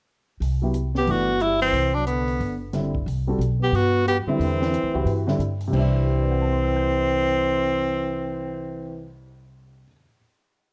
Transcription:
0.40 C2, open hi-hat
0.62 F#3 B3 E4 G4
0.74 closed hi-hat
0.95 B3 G4, snare
1.07 G1 E3 A3 B3 D4 F#4, open hi-hat
1.40 G3 E4, closed hi-hat
1.61 E3 C4, open hi-hat
1.72 C2, open hi-hat
1.94 F#3 D4
2.07 D3 B3, closed hi-hat
2.28 open hi-hat
2.40 G1, open hi-hat
2.73 D3 G3 C4 E4, snare, closed hi-hat
2.95 kick
3.06 C2, open hi-hat
3.27 G3 C4 F#4 A4
3.38 B1, closed hi-hat
3.61 B3 G4
3.72 G2 B3 F#4, open hi-hat
4.06 B3 G4, closed hi-hat
4.26 D3 E3 G3 C4 E4, muted upright bass stroke
4.39 E2, open hi-hat
4.62 snare
4.74 closed hi-hat
4.83 D2
4.94 C#2 E4 F#4 G4 B4
5.05 G2, open hi-hat
5.27 D3 G3 C4 E4, snare
5.39 G2, closed hi-hat
5.61 open hi-hat
5.68 C3 G3
5.72 C2 E3 C4, kick, crash
5.76 D4 E4
5.95 cymbal swell
6.07 G4
6.14 B4
6.22 D5
6.31 F#5
6.41 A5
6.52 C6
6.64 E6
6.76 G6

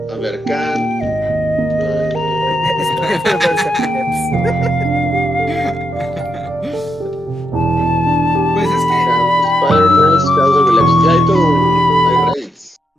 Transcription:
Already playing: D#1 D#2 A#2 A#3 G4 A#4 D5
0.18 G4
0.45 A#3 G5
0.74 A#2
1.01 G#1 D#5
1.28 D#2
1.58 A#3
1.85 G#4
2.15 A#4 A#5
2.42 C5
2.70 A#4
2.98 C5
3.24 A#4 G#5
3.51 G#4
3.79 A#3 G5
4.07 D#2
4.32 F1 F2 F5
4.58 C3
4.85 D4
5.12 G4
5.39 A4
5.65 F5
5.92 D5
6.20 F5
6.47 D5
6.73 A4
7.00 G4
7.27 C3
7.52 E1 E2 A5
7.79 B2
8.06 D4
8.35 G4
8.62 A4 B5
8.90 F#5
9.17 D5
9.44 G5
9.70 F#2 E6
9.98 C#3
10.23 C#4 D6
10.52 F#4
10.79 E1 E2 C#6
11.08 B2
11.34 D4 B5
11.61 G4
11.90 A4
12.16 F#5

